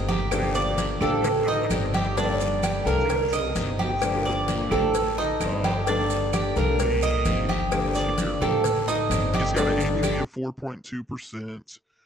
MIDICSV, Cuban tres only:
0, 0, Header, 1, 2, 480
1, 0, Start_track
1, 0, Key_signature, -2, "minor"
1, 0, Tempo, 462963
1, 326, Time_signature, 4, 2, 24, 8
1, 10624, End_track
2, 0, Start_track
2, 0, Title_t, "Cuban tres"
2, 0, Program_c, 0, 25
2, 88, Note_on_c, 0, 67, 79
2, 553, Note_off_c, 0, 67, 0
2, 571, Note_on_c, 0, 74, 82
2, 1035, Note_off_c, 0, 74, 0
2, 1054, Note_on_c, 0, 69, 80
2, 1516, Note_off_c, 0, 69, 0
2, 1535, Note_on_c, 0, 63, 94
2, 1996, Note_off_c, 0, 63, 0
2, 2015, Note_on_c, 0, 67, 82
2, 2244, Note_off_c, 0, 67, 0
2, 2254, Note_on_c, 0, 62, 83
2, 2716, Note_off_c, 0, 62, 0
2, 2733, Note_on_c, 0, 67, 66
2, 2963, Note_off_c, 0, 67, 0
2, 2974, Note_on_c, 0, 70, 78
2, 3436, Note_off_c, 0, 70, 0
2, 3452, Note_on_c, 0, 75, 80
2, 3915, Note_off_c, 0, 75, 0
2, 3932, Note_on_c, 0, 67, 80
2, 4395, Note_off_c, 0, 67, 0
2, 4412, Note_on_c, 0, 74, 77
2, 4875, Note_off_c, 0, 74, 0
2, 4889, Note_on_c, 0, 69, 78
2, 5353, Note_off_c, 0, 69, 0
2, 5372, Note_on_c, 0, 63, 89
2, 5834, Note_off_c, 0, 63, 0
2, 5851, Note_on_c, 0, 67, 77
2, 6081, Note_off_c, 0, 67, 0
2, 6094, Note_on_c, 0, 62, 83
2, 6555, Note_off_c, 0, 62, 0
2, 6569, Note_on_c, 0, 67, 70
2, 6800, Note_off_c, 0, 67, 0
2, 6809, Note_on_c, 0, 70, 81
2, 7272, Note_off_c, 0, 70, 0
2, 7287, Note_on_c, 0, 75, 83
2, 7751, Note_off_c, 0, 75, 0
2, 7768, Note_on_c, 0, 67, 83
2, 8231, Note_off_c, 0, 67, 0
2, 8246, Note_on_c, 0, 74, 81
2, 8710, Note_off_c, 0, 74, 0
2, 8727, Note_on_c, 0, 69, 80
2, 9190, Note_off_c, 0, 69, 0
2, 9205, Note_on_c, 0, 63, 87
2, 9669, Note_off_c, 0, 63, 0
2, 9688, Note_on_c, 0, 67, 82
2, 9918, Note_off_c, 0, 67, 0
2, 9929, Note_on_c, 0, 62, 84
2, 10391, Note_off_c, 0, 62, 0
2, 10407, Note_on_c, 0, 67, 67
2, 10624, Note_off_c, 0, 67, 0
2, 10624, End_track
0, 0, End_of_file